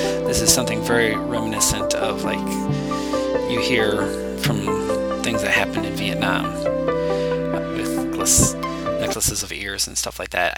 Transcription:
Already playing: E3 C4 D4 E4 B4 D5 E5, downlifter
0.04 G4
0.26 B4
0.48 E4
0.92 C4
1.14 D5
1.36 C5
1.57 G3 G4 A4 C6
1.80 D5
2.02 G4
2.24 D4
2.69 D3
2.91 D6
3.13 C5 D5
3.34 E4 B4 A5
3.57 D5
3.79 G4
4.01 D4
4.45 D3
4.67 A4 C6
4.89 C5 D5
5.11 E3 D4 E4 B4 D5
5.33 C5 D5
5.56 B4
5.77 E4
6.22 C4
6.44 D5
6.66 C5 E5
6.87 E4 B4 D5 E5
7.10 G4
7.31 B4
7.54 E4
7.98 C4
8.20 D5
8.42 C5
8.63 G3 C4 D4 G4 A4 D5 C6
8.86 D5
9.08 G4

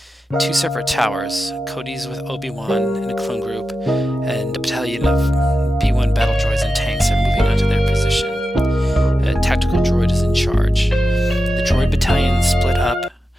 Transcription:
0.31 C#3 C#4 A#4 D#5
0.36 F5
2.68 G3 G4 A#4 C#5 F5
3.86 C3 C4 E4 G#4 A#4 D#5
5.01 C#2 C#3 C#4 A#4
5.06 D#5 F5
5.83 G#1
6.22 C#5
6.62 D#5
7.00 F#1 F5
7.37 G1 G3 G4 A#4 C#5 F5
8.19 muted fretless electric bass stroke
8.55 C2 C3 C4 E4 G#4 A#4 D#5
8.96 C2 D#5
9.35 E1 G#5
9.72 F1 F3 F4 G#4
9.77 D#5
10.53 G#1
10.92 C5
11.31 C#5
11.70 E1 D#5
12.08 F1 F3 F4 A4 C#5 F5
12.13 D#5
12.88 muted fretless electric bass stroke

